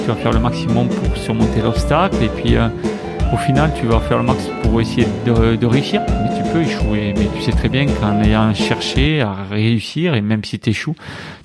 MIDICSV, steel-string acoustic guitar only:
0, 0, Header, 1, 2, 480
1, 0, Start_track
1, 0, Tempo, 360144
1, 1382, Time_signature, 4, 2, 24, 8
1, 12083, End_track
2, 0, Start_track
2, 0, Title_t, "Steel-string acoustic guitar"
2, 0, Program_c, 0, 25
2, 0, Note_on_c, 0, 50, 93
2, 0, Note_on_c, 0, 57, 86
2, 0, Note_on_c, 0, 60, 91
2, 0, Note_on_c, 0, 66, 96
2, 410, Note_off_c, 0, 50, 0
2, 413, Note_off_c, 0, 57, 0
2, 415, Note_off_c, 0, 60, 0
2, 421, Note_off_c, 0, 66, 0
2, 430, Note_on_c, 0, 52, 91
2, 886, Note_off_c, 0, 52, 0
2, 914, Note_on_c, 0, 54, 90
2, 1368, Note_off_c, 0, 54, 0
2, 1399, Note_on_c, 0, 55, 91
2, 1858, Note_off_c, 0, 55, 0
2, 1874, Note_on_c, 0, 55, 89
2, 1885, Note_on_c, 0, 59, 98
2, 1895, Note_on_c, 0, 65, 99
2, 2139, Note_off_c, 0, 55, 0
2, 2144, Note_off_c, 0, 59, 0
2, 2149, Note_off_c, 0, 65, 0
2, 2179, Note_on_c, 0, 65, 60
2, 2193, Note_on_c, 0, 59, 50
2, 2352, Note_off_c, 0, 65, 0
2, 2359, Note_off_c, 0, 59, 0
2, 2366, Note_on_c, 0, 50, 102
2, 2848, Note_on_c, 0, 55, 91
2, 2864, Note_on_c, 0, 59, 89
2, 2875, Note_on_c, 0, 65, 85
2, 3106, Note_off_c, 0, 55, 0
2, 3108, Note_off_c, 0, 65, 0
2, 3114, Note_off_c, 0, 59, 0
2, 3124, Note_on_c, 0, 65, 62
2, 3139, Note_on_c, 0, 59, 53
2, 3275, Note_off_c, 0, 50, 0
2, 3305, Note_off_c, 0, 65, 0
2, 3312, Note_off_c, 0, 59, 0
2, 3320, Note_on_c, 0, 55, 96
2, 3765, Note_off_c, 0, 55, 0
2, 3781, Note_on_c, 0, 55, 89
2, 3788, Note_on_c, 0, 59, 87
2, 3800, Note_on_c, 0, 65, 96
2, 4045, Note_off_c, 0, 65, 0
2, 4052, Note_off_c, 0, 55, 0
2, 4056, Note_off_c, 0, 59, 0
2, 4061, Note_on_c, 0, 65, 63
2, 4086, Note_on_c, 0, 59, 55
2, 4253, Note_off_c, 0, 65, 0
2, 4266, Note_off_c, 0, 59, 0
2, 4271, Note_on_c, 0, 50, 100
2, 4734, Note_on_c, 0, 55, 93
2, 4746, Note_on_c, 0, 59, 94
2, 4759, Note_on_c, 0, 65, 111
2, 4991, Note_off_c, 0, 65, 0
2, 5007, Note_on_c, 0, 65, 60
2, 5009, Note_off_c, 0, 55, 0
2, 5015, Note_off_c, 0, 59, 0
2, 5032, Note_on_c, 0, 59, 48
2, 5187, Note_off_c, 0, 50, 0
2, 5207, Note_off_c, 0, 65, 0
2, 5208, Note_on_c, 0, 50, 99
2, 5219, Note_off_c, 0, 59, 0
2, 5673, Note_off_c, 0, 50, 0
2, 5689, Note_on_c, 0, 50, 90
2, 5700, Note_on_c, 0, 57, 95
2, 5707, Note_on_c, 0, 60, 106
2, 5713, Note_on_c, 0, 66, 104
2, 5951, Note_off_c, 0, 66, 0
2, 5967, Note_off_c, 0, 50, 0
2, 5967, Note_on_c, 0, 66, 63
2, 5972, Note_off_c, 0, 57, 0
2, 5975, Note_off_c, 0, 60, 0
2, 5990, Note_on_c, 0, 60, 50
2, 6166, Note_off_c, 0, 66, 0
2, 6178, Note_off_c, 0, 60, 0
2, 6181, Note_on_c, 0, 45, 100
2, 6662, Note_on_c, 0, 50, 89
2, 6666, Note_on_c, 0, 57, 95
2, 6669, Note_on_c, 0, 60, 90
2, 6681, Note_on_c, 0, 66, 94
2, 6912, Note_off_c, 0, 66, 0
2, 6928, Note_on_c, 0, 66, 58
2, 6933, Note_off_c, 0, 50, 0
2, 6935, Note_off_c, 0, 57, 0
2, 6937, Note_off_c, 0, 60, 0
2, 6957, Note_on_c, 0, 60, 54
2, 7102, Note_off_c, 0, 45, 0
2, 7127, Note_off_c, 0, 66, 0
2, 7133, Note_on_c, 0, 50, 91
2, 7142, Note_off_c, 0, 60, 0
2, 7606, Note_off_c, 0, 50, 0
2, 7622, Note_on_c, 0, 50, 90
2, 7627, Note_on_c, 0, 57, 90
2, 7642, Note_on_c, 0, 60, 98
2, 7645, Note_on_c, 0, 66, 103
2, 7893, Note_off_c, 0, 50, 0
2, 7893, Note_off_c, 0, 66, 0
2, 7896, Note_off_c, 0, 57, 0
2, 7903, Note_off_c, 0, 60, 0
2, 7909, Note_on_c, 0, 66, 68
2, 7931, Note_on_c, 0, 60, 53
2, 8097, Note_off_c, 0, 66, 0
2, 8103, Note_on_c, 0, 42, 95
2, 8108, Note_off_c, 0, 60, 0
2, 8563, Note_off_c, 0, 42, 0
2, 8588, Note_on_c, 0, 47, 90
2, 9046, Note_off_c, 0, 47, 0
2, 9089, Note_on_c, 0, 45, 87
2, 9549, Note_on_c, 0, 52, 77
2, 9556, Note_on_c, 0, 55, 91
2, 9561, Note_on_c, 0, 61, 91
2, 9570, Note_on_c, 0, 64, 90
2, 9807, Note_off_c, 0, 64, 0
2, 9816, Note_off_c, 0, 52, 0
2, 9820, Note_off_c, 0, 55, 0
2, 9822, Note_off_c, 0, 61, 0
2, 9823, Note_on_c, 0, 64, 60
2, 9849, Note_on_c, 0, 61, 51
2, 9996, Note_off_c, 0, 45, 0
2, 10014, Note_off_c, 0, 64, 0
2, 10015, Note_on_c, 0, 40, 97
2, 10027, Note_off_c, 0, 61, 0
2, 10488, Note_on_c, 0, 52, 89
2, 10492, Note_on_c, 0, 55, 81
2, 10493, Note_on_c, 0, 61, 85
2, 10507, Note_on_c, 0, 64, 97
2, 10751, Note_off_c, 0, 64, 0
2, 10766, Note_off_c, 0, 52, 0
2, 10767, Note_on_c, 0, 64, 63
2, 10768, Note_off_c, 0, 55, 0
2, 10768, Note_off_c, 0, 61, 0
2, 10791, Note_on_c, 0, 61, 50
2, 10939, Note_off_c, 0, 40, 0
2, 10966, Note_off_c, 0, 64, 0
2, 10976, Note_on_c, 0, 55, 89
2, 10978, Note_off_c, 0, 61, 0
2, 11431, Note_off_c, 0, 55, 0
2, 11447, Note_on_c, 0, 55, 84
2, 11462, Note_on_c, 0, 59, 90
2, 11472, Note_on_c, 0, 65, 102
2, 11725, Note_off_c, 0, 55, 0
2, 11729, Note_off_c, 0, 65, 0
2, 11733, Note_off_c, 0, 59, 0
2, 11745, Note_on_c, 0, 65, 64
2, 11770, Note_on_c, 0, 59, 51
2, 11935, Note_off_c, 0, 65, 0
2, 11947, Note_off_c, 0, 59, 0
2, 11954, Note_on_c, 0, 47, 89
2, 12083, Note_off_c, 0, 47, 0
2, 12083, End_track
0, 0, End_of_file